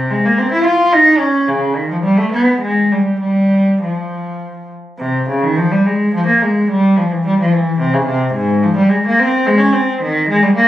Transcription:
0.00 0.11 C3 medium
0.10 0.25 G#3 medium
0.25 0.39 A#3 medium
0.38 0.52 C4 medium
0.52 0.66 E4 medium
0.65 0.92 F4 medium
0.93 1.20 D#4 loud
1.18 1.47 C#4 medium
1.48 1.76 C#3 medium
1.76 1.90 D#3 medium
1.91 1.96 F3 medium
2.03 2.17 G3 medium
2.17 2.32 A3 medium
2.33 2.60 B3 medium
2.62 2.89 G#3 medium
2.92 3.19 G3 medium
3.20 3.79 G3 medium
3.83 4.71 F3 soft
4.99 5.25 C3 medium
5.29 5.42 C#3 medium
5.42 5.56 D#3 medium
5.57 5.70 F3 medium
5.71 5.84 G3 medium
5.86 6.12 G#3 medium
6.14 6.26 F3 medium
6.26 6.39 A#3 medium
6.42 6.68 G#3 medium
6.71 6.96 G3 medium
6.97 7.09 F3 medium
7.11 7.23 E3 medium
7.26 7.37 G3 medium
7.40 7.51 F3 medium
7.53 7.79 E3 medium
7.79 7.91 C3 medium
7.94 8.06 C#3 medium
8.06 8.32 C3 medium
8.34 8.60 G#2 medium
8.63 8.75 F3 medium
8.76 8.88 G3 medium
8.89 9.02 G#3 medium
9.07 9.17 A#3 medium
9.19 9.44 C4 medium
9.47 9.58 G#3 medium
9.58 9.71 C#4 medium
9.73 10.00 C4 medium
10.02 10.28 D#3 medium
10.29 10.41 G#3 medium
10.43 10.55 G3 medium
10.55 10.67 A#3 loud

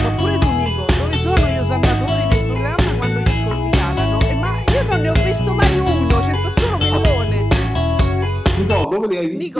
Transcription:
0.00 0.14 G#1 medium
0.00 0.19 D#4 medium
0.00 0.19 F#4 medium
0.19 0.38 F#1 medium
0.19 0.43 C#4 medium
0.19 0.41 E4 medium
0.42 0.81 E1 medium
0.42 0.65 E4 medium
0.42 0.65 G#4 medium
0.42 kick medium
0.42 closed hi-hat medium
0.66 1.11 G#4 soft
0.66 1.10 B4 medium
0.89 1.09 E1 medium
0.89 kick medium
0.89 snare loud
0.89 closed hi-hat medium
1.13 1.33 E1 medium
1.13 1.36 F#4 medium
1.13 1.37 A4 medium
1.37 1.57 E1 medium
1.37 1.82 E4 medium
1.37 1.81 G#4 medium
1.37 kick loud
1.37 closed hi-hat medium
1.61 1.80 F#1 medium
1.83 2.04 G#1 medium
1.83 2.08 D#4 soft
1.83 2.08 F#4 medium
1.83 kick loud
1.83 snare medium
1.83 closed hi-hat medium
2.08 2.28 G#1 medium
2.08 2.32 C#4 medium
2.08 2.32 E4 medium
2.31 2.71 A1 medium
2.31 2.55 E4 medium
2.31 2.55 A4 medium
2.31 kick medium
2.31 closed hi-hat medium
2.55 3.00 G#4 soft
2.55 3.00 B4 medium
2.79 2.98 A1 medium
2.79 kick loud
2.79 snare loud
2.79 closed hi-hat medium
3.02 3.22 A1 medium
3.02 3.27 F#4 medium
3.02 3.26 A4 medium
3.26 3.51 A1 medium
3.26 3.71 E4 soft
3.26 3.71 G#4 medium
3.26 kick loud
3.26 closed hi-hat medium
3.51 3.70 B1 medium
3.73 3.93 C#2 medium
3.73 3.97 C#4 soft
3.73 3.97 F#4 medium
3.73 kick medium
3.73 snare medium
3.73 closed hi-hat medium
3.97 4.17 G#1 medium
3.97 4.21 C#4 medium
3.97 4.20 E4 medium
4.21 4.60 A1 medium
4.21 4.44 E4 medium
4.21 4.44 A4 medium
4.21 kick loud
4.21 closed hi-hat medium
4.45 4.90 G#4 soft
4.45 4.89 B4 medium
4.68 4.88 A1 medium
4.68 kick loud
4.68 snare loud
4.68 closed hi-hat medium
4.92 5.12 A1 medium
4.92 5.16 F#4 soft
4.92 5.15 A4 medium
5.15 5.35 A1 medium
5.15 5.60 E4 medium
5.15 5.60 G#4 medium
5.15 kick loud
5.15 closed hi-hat medium
5.40 5.59 B1 medium
5.62 5.82 C#2 medium
5.62 5.86 C#4 medium
5.62 5.87 F#4 medium
5.62 kick medium
5.62 snare medium
5.62 closed hi-hat medium
5.87 6.06 E1 medium
5.87 6.09 C#4 medium
5.87 6.10 E4 medium
6.10 6.49 F#1 loud
6.10 6.34 C#4 medium
6.10 6.34 F#4 medium
6.10 kick medium
6.10 closed hi-hat medium
6.34 6.79 G#4 soft
6.34 6.78 B4 medium
6.57 6.77 F#1 medium
6.57 kick loud
6.57 snare medium
6.57 closed hi-hat medium
6.81 7.01 F#1 medium
6.81 7.04 F#4 medium
6.81 7.05 A4 medium
7.05 7.24 F#1 medium
7.05 7.50 E4 soft
7.05 7.49 G#4 medium
7.05 kick loud
7.05 closed hi-hat medium
7.28 7.48 G#1 medium
7.51 7.72 A1 medium
7.51 7.75 C#4 medium
7.51 7.76 F#4 medium
7.51 kick medium
7.51 snare loud
7.51 closed hi-hat medium
7.75 7.95 E1 medium
7.75 7.98 C#4 medium
7.75 7.99 E4 medium
7.99 8.38 F#1 medium
7.99 8.23 C#4 medium
7.99 8.23 F#4 medium
7.99 kick medium
7.99 closed hi-hat medium
8.22 8.68 G#4 soft
8.22 8.67 B4 medium
8.46 8.66 F#1 medium
8.46 kick loud
8.46 snare loud
8.46 closed hi-hat medium
8.70 8.84 F#1 medium
8.70 8.84 F#4 medium
8.70 8.84 A4 medium

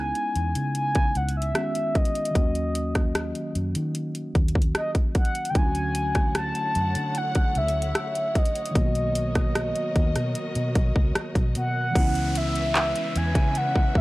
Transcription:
0.00 0.11 C#2 loud
0.00 1.50 G#3 medium
0.00 1.51 B3 medium
0.00 1.52 C#4 medium
0.00 1.49 D#4 medium
0.00 1.53 E4 medium
0.00 0.76 G#5 loud
0.15 closed hi-hat soft
0.36 0.54 E2 medium
0.36 closed hi-hat soft
0.55 1.12 C#3 medium
0.55 closed hi-hat medium
0.75 1.18 G#5 loud
0.75 closed hi-hat medium
0.95 kick medium
0.95 closed hi-hat medium
1.15 1.52 C#2 medium
1.15 1.36 F#5 medium
1.15 closed hi-hat soft
1.29 closed hi-hat medium
1.37 1.99 E5 medium
1.42 closed hi-hat medium
1.53 2.30 D#3 soft
1.53 2.35 G#3 soft
1.53 2.35 B3 soft
1.53 2.36 C#4 soft
1.53 cross-stick loud
1.53 closed hi-hat medium
1.57 2.36 F#4 medium
1.75 closed hi-hat soft
1.95 3.56 D#5 medium
1.95 kick loud
1.95 closed hi-hat medium
2.05 closed hi-hat medium
2.15 closed hi-hat medium
2.25 closed hi-hat medium
2.31 5.49 D#3 medium
2.31 5.50 F#3 medium
2.35 3.31 D#2 loud
2.35 5.51 A#3 medium
2.35 5.52 C#4 medium
2.35 kick loud
2.35 closed hi-hat medium
2.39 5.53 F#4 medium
2.55 closed hi-hat soft
2.75 closed hi-hat medium
2.95 kick medium
2.95 cross-stick medium
2.95 closed hi-hat soft
3.15 cross-stick loud
3.15 closed hi-hat medium
3.35 closed hi-hat soft
3.55 3.73 F#2 medium
3.55 closed hi-hat soft
3.75 4.31 D#3 medium
3.75 closed hi-hat medium
3.95 closed hi-hat medium
4.15 closed hi-hat medium
4.35 4.71 D#2 medium
4.35 kick medium
4.35 closed hi-hat soft
4.48 closed hi-hat medium
4.55 kick medium
4.62 closed hi-hat medium
4.75 4.91 D#5 medium
4.75 cross-stick loud
4.75 closed hi-hat medium
4.95 kick medium
4.95 closed hi-hat medium
5.15 5.51 F#5 loud
5.15 kick loud
5.15 closed hi-hat medium
5.25 closed hi-hat medium
5.35 closed hi-hat medium
5.45 closed hi-hat medium
5.50 8.69 D3 medium
5.50 8.70 F#3 medium
5.50 5.59 G5 medium
5.55 6.51 D2 loud
5.55 8.72 D3 medium
5.55 8.72 A3 medium
5.55 8.71 A3 medium
5.55 8.72 C#4 medium
5.55 8.72 E4 medium
5.55 11.91 C#5 medium
5.55 8.72 F#5 medium
5.55 6.36 G#5 loud
5.55 kick loud
5.55 closed hi-hat medium
5.59 5.64 E4 medium
5.66 8.77 F#4 medium
5.75 closed hi-hat soft
5.95 closed hi-hat medium
6.15 kick loud
6.15 cross-stick medium
6.15 closed hi-hat soft
6.35 7.19 A5 loud
6.35 cross-stick loud
6.35 closed hi-hat medium
6.55 closed hi-hat soft
6.75 6.94 F#2 medium
6.75 closed hi-hat soft
6.95 7.57 D3 medium
6.95 closed hi-hat medium
7.15 7.59 F#5 loud
7.15 closed hi-hat medium
7.35 kick medium
7.35 closed hi-hat soft
7.55 7.92 D2 medium
7.55 8.39 E5 loud
7.55 closed hi-hat soft
7.68 closed hi-hat medium
7.82 closed hi-hat medium
7.95 cross-stick loud
7.95 closed hi-hat medium
8.15 closed hi-hat soft
8.35 11.17 D#5 medium
8.35 kick medium
8.35 closed hi-hat medium
8.45 closed hi-hat medium
8.55 closed hi-hat medium
8.66 closed hi-hat medium
8.71 11.89 D#3 medium
8.71 11.90 F#3 medium
8.75 9.71 B1 loud
8.75 11.92 B2 medium
8.75 11.91 A#3 medium
8.75 11.92 B3 medium
8.75 11.92 F#4 medium
8.75 11.92 A#4 medium
8.75 11.92 D#5 medium
8.75 kick loud
8.75 closed hi-hat medium
8.80 8.84 F4 medium
8.86 11.97 F#4 medium
8.95 closed hi-hat soft
9.15 closed hi-hat medium
9.35 kick loud
9.35 cross-stick medium
9.35 closed hi-hat soft
9.55 cross-stick loud
9.55 closed hi-hat medium
9.76 closed hi-hat soft
9.96 10.14 D#2 medium
9.96 kick medium
9.96 closed hi-hat soft
10.16 10.34 B2 loud
10.16 cross-stick medium
10.16 closed hi-hat medium
10.35 closed hi-hat medium
10.55 10.74 B2 medium
10.55 closed hi-hat soft
10.75 10.94 B1 medium
10.75 kick loud
10.75 closed hi-hat medium
10.96 11.14 C#2 medium
10.96 kick medium
11.15 muted fingered electric bass stroke soft
11.15 cross-stick loud
11.15 closed hi-hat medium
11.35 11.53 B1 medium
11.35 kick medium
11.35 closed hi-hat medium
11.55 11.92 B2 medium
11.55 12.39 F#5 loud
11.55 closed hi-hat medium
11.91 14.00 E3 medium
11.91 14.00 G#3 medium
11.95 12.92 C#2 loud
11.95 14.00 C#3 medium
11.95 14.00 B3 medium
11.95 14.00 C#4 medium
11.95 14.00 B4 medium
11.95 14.00 E5 medium
11.95 kick loud
11.95 closed hi-hat medium
11.95 downlifter medium
11.99 14.00 E4 medium
12.15 closed hi-hat soft
12.35 13.19 E5 loud
12.35 closed hi-hat medium
12.55 closed hi-hat soft
12.75 clap loud
12.75 closed hi-hat medium
12.95 closed hi-hat soft
13.16 13.34 E2 loud
13.16 13.59 G#5 loud
13.16 closed hi-hat medium
13.35 13.91 C#3 loud
13.35 kick loud
13.35 closed hi-hat medium
13.55 13.99 F#5 loud
13.55 closed hi-hat medium
13.76 kick loud
13.95 14.00 C#2 medium
13.95 kick loud

